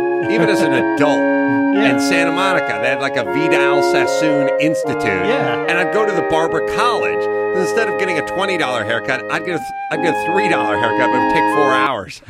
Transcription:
Already playing: C#3 F4 C#5 G#5
0.22 C#3 E4 C#5 G5 A#5
0.99 C#4 C#5 G5 A#5
1.75 C#3 C#5 F5 G#5
3.25 C#3 F4 C#5 F5 A#5
4.06 C5 D#5
4.84 D3 A#4 F5 G#5
5.24 D5
5.64 D#3 C#5 D#5 G5
6.06 G4
6.48 G#2 G#4 C5 D#5 G#5
9.50 G5
9.91 G#2 C4 D#4 G#5
10.13 D#4
10.33 G#4
10.53 C5
10.73 G#4 A#5
10.93 D#4
11.13 C4
11.33 D#4
11.52 G#4 C6
11.71 C5

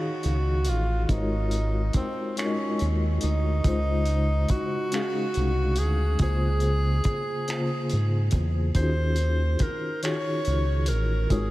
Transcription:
Already playing: D#3 D#4 F4 F#4 G#4 C#5 F5
0.23 C#2, closed hi-hat
0.65 A1 F4, closed hi-hat
1.05 G#3 F4
1.09 G#1 D#4 F4 F#4 A#4 C5, kick, closed hi-hat
1.18 C#5
1.51 closed hi-hat
1.93 D#2 C4, kick, closed hi-hat
2.37 G#3 C#4 D#4 F4 F#4 A#4 C#5, finger snap, closed hi-hat
2.46 D#5
2.79 D#2, closed hi-hat
3.21 D2 D#4, closed hi-hat
3.64 C#2 C#3 G#3 D#4 F4 C5, kick, closed hi-hat
4.05 closed hi-hat
4.49 C2 F#4, kick, closed hi-hat
4.92 G#3 C#4 D#4 G#4 F5, finger snap, closed hi-hat
5.34 C2, closed hi-hat
5.76 D2 G#4, closed hi-hat
6.19 C#2 C#3 A#3 F4 G#4, kick, closed hi-hat
6.23 C5
6.60 closed hi-hat
7.04 G#2, kick, closed hi-hat
7.48 C#3 A#3 F4 G#4 C5, finger snap, closed hi-hat
7.89 G#2, closed hi-hat
8.31 E2, kick, closed hi-hat
8.75 D#2 D#3 C#4 D#4 F4 F#4 G#4 C5, kick, closed hi-hat
9.16 closed hi-hat
9.59 C#2 A#4, kick, closed hi-hat
10.03 D#3 D#4 F4 F#4 G#4 C#5, finger snap, closed hi-hat
10.45 C#2, closed hi-hat
10.86 A1 A#4, closed hi-hat
11.30 G#1 G#3 D#4 F4 F#4 G#4 A#4 C#5, kick, closed hi-hat

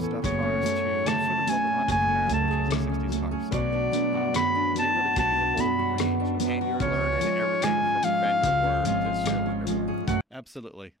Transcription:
Already playing: A2 E3 B3 C#4 E4 A4
0.02 C#4 A4
0.22 F#1 F#2 F#3 G#4 C#5, kick, closed hi-hat
0.42 A3 C#4
0.62 F#3 A3 C#4, closed hi-hat
1.04 C#3 A3 A5, cross-stick, closed hi-hat
1.26 C#4
1.46 F#3 A3 G#5, closed hi-hat
1.67 C#4 G#4
1.86 F#1 F#2 F#3 G#4, kick, closed hi-hat
1.92 G#5
2.08 A3 C#4
2.27 C#2 F#3 A3 C#4, closed hi-hat
2.34 A5
2.48 G#4
2.68 C#3 A3, closed hi-hat
2.72 cross-stick
2.89 C#4
3.09 F#3 A3, closed hi-hat
3.31 C#4 G#4
3.51 B1 B2 F#3 F#4 D5, kick, closed hi-hat
3.72 B3 D4
3.91 F#3 B3 D4, closed hi-hat
4.13 F#4
4.32 F#2 B3 B5, cross-stick, closed hi-hat
4.55 D4
4.74 F#3 B3, closed hi-hat
4.79 A5
4.96 D4 F#4
5.15 B1 B2 F#3 F#4, kick, closed hi-hat
5.19 A5
5.37 B3 D4
5.57 F#2 F#3 B3 D4 B5, closed hi-hat
5.78 F#4
5.98 F#2 B3, cross-stick, closed hi-hat
6.20 D4
6.39 F#3 B3, closed hi-hat
6.61 D4 F#4
6.80 C#2 C#3 F3 F4 C#5, kick, closed hi-hat
7.01 C#4
7.19 F3 G#3 F4, closed hi-hat
7.41 F4 G#4
7.60 G#2 G#3 G#5, cross-stick, closed hi-hat
7.83 C#4 F4
8.02 F3 G#3 F5, closed hi-hat
8.23 C#4 G#4
8.42 C#2 C#3 F3 F4, kick, closed hi-hat
8.64 C#4
8.84 G#1 F3 G#3 F4 F5, closed hi-hat
9.04 F4 G#4
9.24 G#2 G#3, cross-stick, closed hi-hat
9.46 C#4 F4
9.66 F3 G#3, closed hi-hat
9.88 C#4 G#4
10.07 F#2 A3 F#4 F#5, kick, closed hi-hat

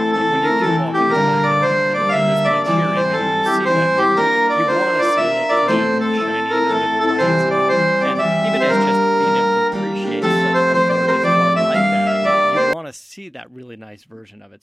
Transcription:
Already playing: A2 E3 A3 C4 E4 A4
0.13 E3 A3 C4 E4 A4
0.43 C4 E4 A#4
0.49 A3
0.61 E3 A3 A4
0.66 C4 E4
0.94 C4 E4 G4
0.98 A3
1.11 A#2 A#4
1.15 D3 G3 A#3 D4
1.43 D5
1.62 D3 G3 A#3 C5
1.67 D4
1.94 A#3 D4 D5
1.99 G3
2.09 E5 F5
2.14 D3 G3 A#3 D4
2.45 A#3 D4 D5
2.49 G3
2.64 C3 E3 G3 C4 D5
2.68 E4
2.96 C5
3.13 E3 G3 C4 A4
3.17 E4
3.46 C4 E4 G4
3.50 G3
3.65 E3 G3 C4 C5
3.70 E4
3.97 G3 C4 E4 G4
4.17 A#3 D4 F4 A#4
4.49 D5
4.68 A#3 D4 F4 A#4 C5
4.99 D4 F4 A#4 D5
5.17 A#3 D4 F4 A#4 E5
5.49 F4 A#4 D5
5.54 D4
5.68 A2 A3 C4 E4 A4 C5
6.01 A4
6.18 A3 C4 E4 A4
6.50 C4 E4 A4 A#4
6.69 A3 C4 E4 A4
7.00 C4 E4 A4
7.07 A4
7.18 C3 E3 G3 C4 G4 C5
7.50 D5
7.69 E3 G3 C4 C5
7.73 G4
8.01 G3 C4 G4 D5
8.15 D5
8.19 E3 G3 C4 G4 E5
8.52 G3 C4 G4
8.60 C5
8.69 G3 A#3 D4 G4 A#4
9.22 G3 A#3 D4 G4
9.72 G3 A#3 D4 G4
10.03 A#3 D4 G4
10.22 F3 A3 C4 G4 A4
10.54 C5
10.72 F3 A3 C4 G4 C5
10.89 C5 D5
11.04 A3 C4 G4 C5
11.08 A#4
11.23 F3 A3 C4 G4 D5
11.54 A3 C4 G4 E5
11.73 G3 A#3 D4 G4 F5
12.06 E5
12.24 G3 A#3 D4 G4 D5
12.55 A#3 D4 G4 C5

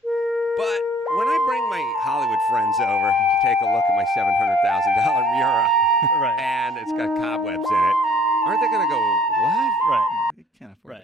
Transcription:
0.04 A#4
1.07 C6
1.52 A#5
1.95 A5
2.79 G5
3.65 F5
4.06 G5
4.47 F5
4.70 A5
4.87 G5
5.09 A5
5.26 A#5
6.86 D#4
7.65 C6
8.04 A#5
8.42 A5
8.84 A#5
9.31 A5
9.56 A#5
9.81 C6
10.08 A#5

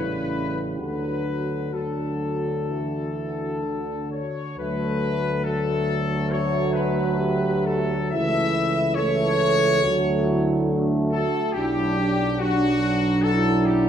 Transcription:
Already playing: A1 C#3 G3 E4 B4
0.78 D2 D3 F#3 F#4 B4
1.72 D3 F#3 F#4 A4
2.68 E3
3.63 D3
4.11 C#5
4.58 D2 F#3 A3 B4
5.44 F#3 A3 A4
6.30 F#4 C#5
6.73 B4
7.18 G4
7.64 F#4 A4
8.11 C#2 E3 A3 E4 E5
8.95 A3 A4 C#5
8.99 E3
9.83 D2 F#3 A3 F#4
10.26 E4
10.69 D4
11.12 F#4 A4
11.53 B1 F#3 D4 E4 G4
11.99 D4
12.40 F#3 D4 F#4
13.22 E4 A4
13.66 G4

